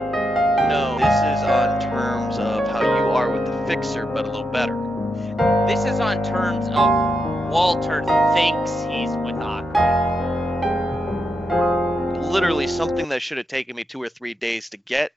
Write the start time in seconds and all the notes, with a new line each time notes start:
Already playing: G#1 G#3 C4 G#4 C5 D#5 F5
0.13 G#3 D#5
0.36 F5
0.58 D#2 G5
1.02 G#1 D#5 F5 G#5
1.47 C4 C5 C#5 F5
1.91 A#3
2.37 G#2
2.58 C#5
2.81 C#3 A#4 C5 C#5 D#5
2.86 A#5 C6
2.92 F6
3.26 C4
3.68 C#3
4.09 C4
4.52 A#3
4.97 G#2
5.39 G#1 A#4 C5 F5
5.84 C4
6.32 A#3
6.76 D#2 F5 G#5 C6
7.25 D#3
7.67 C4
8.08 D#3 D#5 F5 A#5
8.52 C4
8.94 A#3
9.36 D#2
9.75 F1 D#5 F5 G#5
10.20 C4
10.62 G#3 G5
11.07 C2
11.50 F3 G#4 C5 F5
11.55 G#5 C6
11.61 D#6
11.98 C4
12.41 F3
12.84 C4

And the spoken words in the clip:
No, this is on terms of how you are with the fixer, but a little better. This is on terms of Walter thinks he's with Ahmed. literally something that should have taken me two or three days to get.